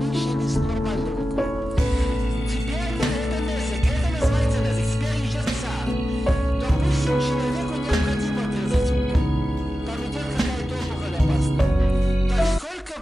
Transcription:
Already playing: C#2 C#3 A3 C#4 E4
0.14 E4
0.34 C#4
0.54 E1 A3
0.75 C#4
0.97 A3
1.17 C#4
1.37 C#4 E4 C#5
1.58 C#4
1.77 A1 B2 A3 B3 C#4 B4, kick, crash
2.19 closed hi-hat
2.60 closed hi-hat
3.00 B1 A3 A4, snare, closed hi-hat
3.43 closed hi-hat
3.83 E1, kick, closed hi-hat
4.22 A1 A3 B3 C#4 C#5, kick, closed hi-hat
4.65 closed hi-hat
5.05 closed hi-hat
5.46 B1, snare, closed hi-hat
5.87 A3 B3 C#4, closed hi-hat
6.26 G#1 C#4 C#5, kick, closed hi-hat
6.69 C#2 C#3 E3 B3 D#4 G#4, kick, closed hi-hat
7.06 B4
7.11 B3, closed hi-hat
7.51 closed hi-hat
7.89 D#2 G#4, closed hi-hat
7.93 G#3, snare
8.35 closed hi-hat
8.71 G#1 B3 B4, kick, closed hi-hat
9.10 E3 B3 D#4 B4
9.15 C#2 C#4, kick, closed hi-hat
9.57 closed hi-hat
9.97 closed hi-hat
10.36 E2, snare, closed hi-hat
10.80 snare, closed hi-hat
11.18 C#2 E3 B3 D#4, kick, closed hi-hat
11.58 F#1 F#3 B3 C#4 F#4 C#5, kick, closed hi-hat
12.01 closed hi-hat
12.38 E4 E5, closed hi-hat
12.43 snare

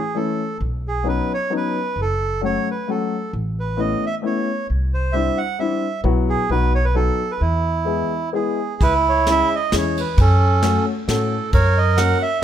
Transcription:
Already playing: G#4
0.15 E3 A3 C#4 E4 A4
0.61 B1
0.88 G#4
1.03 F#3 B3 C#4 D#4
1.08 B4
1.34 C#5
1.50 F#3 B3 C#4 D#4
1.57 B4
1.96 F#1
2.01 A4
2.41 F#3 A3 C#4 F#4 C#5
2.71 B4
2.88 F#3 A3 C#4 F#4 A4
3.33 A1
3.60 B4
3.77 A3 B3 C#4 E4 D#5
4.06 E5
4.22 A3 B3 C#4 E4
4.26 C#5
4.70 C2
4.94 C5
5.12 G3 C4 D4 E4 E5
5.37 F#5
5.59 G3 C4 D4 E4 E5
6.04 B1 F#3 B3 E4 F#4
6.29 G#4
6.49 B1 F#3 B3 D#4 F#4 B4
6.75 C#5
6.85 B4
6.94 F#3 B3 D#4 F#4 A4
7.31 B4
7.41 E2 E4
7.85 G#3 B3 E4 G#4
8.33 G#3 B3 E4 G#4
8.81 C#2 E4 B4, kick, ride
9.09 C#5
9.27 G#3 C#4 E4 G#4, snare, ride
9.31 E5
9.55 D#5
9.72 E2 G#3 C#4 E4 G#4, snare, ride
9.78 C#5
9.97 B4, ride
10.17 F#2 C#4 A4, kick, ride
10.62 A3 C#4 F#4 A4, snare, ride
11.08 A2 A3 C#4 F#4 A4, snare, ride
11.53 F#2 A#4 C#5, kick, ride
11.77 D#5
11.97 A#3 C#4 F#4 A#4 F#5, snare, ride
12.22 E5

